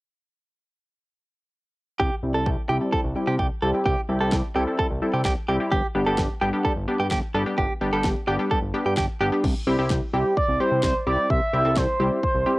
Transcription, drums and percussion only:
2.00 kick
2.46 kick
2.93 kick
3.39 kick
3.86 kick
4.32 kick, snare
4.79 kick
5.25 kick, snare
5.72 kick
6.18 kick, snare
6.65 kick
7.11 kick, snare
7.58 kick
8.04 kick, snare
8.51 kick
8.97 kick, snare
9.44 kick, crash
9.90 kick, snare
10.37 kick
10.83 kick, snare
11.30 kick
11.76 kick, snare
12.23 kick

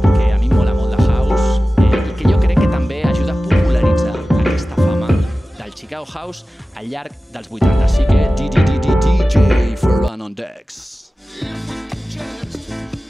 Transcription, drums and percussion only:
0.04 kick, closed hi-hat
0.51 kick
0.67 closed hi-hat
0.99 kick
1.30 closed hi-hat
1.78 kick
1.93 cross-stick, snare, clap, closed hi-hat
2.25 kick
2.57 kick, closed hi-hat
3.04 kick
3.20 closed hi-hat
3.51 kick, snare, clap
3.83 closed hi-hat
4.15 snare
4.30 kick
4.46 cross-stick, snare, clap, closed hi-hat
5.09 kick, snare
7.62 kick, closed hi-hat, crash
8.09 kick
8.25 closed hi-hat
8.57 kick, snare, clap
8.88 closed hi-hat
9.20 snare
9.36 kick
9.51 cross-stick, snare, clap, closed hi-hat

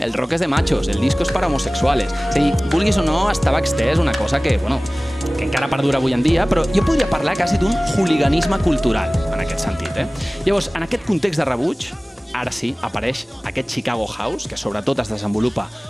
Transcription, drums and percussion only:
0.57 kick, closed hi-hat
0.93 closed hi-hat
1.10 kick
1.28 finger snap, closed hi-hat
1.64 closed hi-hat
1.82 kick
2.00 closed hi-hat
2.35 closed hi-hat
2.54 kick
2.71 finger snap, closed hi-hat
2.89 kick
3.07 closed hi-hat
3.43 kick, closed hi-hat
3.78 closed hi-hat
3.96 kick
4.14 finger snap, closed hi-hat
4.49 kick, closed hi-hat
4.86 closed hi-hat
5.21 closed hi-hat
5.57 finger snap, closed hi-hat
5.92 closed hi-hat
6.28 kick, closed hi-hat
6.64 closed hi-hat
6.81 kick
6.99 finger snap, closed hi-hat
7.35 closed hi-hat
7.54 kick
7.72 closed hi-hat
8.07 closed hi-hat
8.25 kick
8.42 finger snap, closed hi-hat
8.60 kick
8.78 closed hi-hat
9.14 kick, closed hi-hat
9.50 closed hi-hat
9.67 kick
9.85 finger snap, closed hi-hat
10.21 kick, closed hi-hat
10.57 closed hi-hat
10.92 closed hi-hat
11.28 finger snap, closed hi-hat
11.64 closed hi-hat
11.76 closed hi-hat
11.88 closed hi-hat

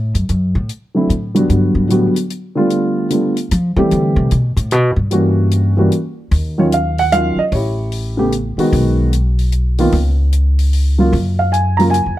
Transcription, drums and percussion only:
0.15 closed hi-hat
0.29 closed hi-hat
0.69 closed hi-hat
1.10 closed hi-hat
1.35 closed hi-hat
1.50 closed hi-hat
1.90 closed hi-hat
2.16 closed hi-hat
2.30 closed hi-hat
2.70 closed hi-hat
3.10 closed hi-hat
3.37 closed hi-hat
3.51 closed hi-hat
3.91 closed hi-hat
4.31 closed hi-hat
4.57 closed hi-hat
4.71 closed hi-hat
5.11 closed hi-hat
5.51 closed hi-hat
5.92 closed hi-hat
6.31 kick, open hi-hat
6.72 closed hi-hat
6.98 open hi-hat
7.12 closed hi-hat
7.52 kick, open hi-hat
7.92 open hi-hat
8.32 closed hi-hat
8.59 open hi-hat
8.73 kick, open hi-hat
9.13 closed hi-hat
9.39 open hi-hat
9.52 closed hi-hat
9.78 open hi-hat
9.92 kick, open hi-hat
10.32 closed hi-hat
10.59 open hi-hat
10.73 open hi-hat
11.13 kick, open hi-hat
11.53 closed hi-hat
11.79 open hi-hat
11.94 closed hi-hat

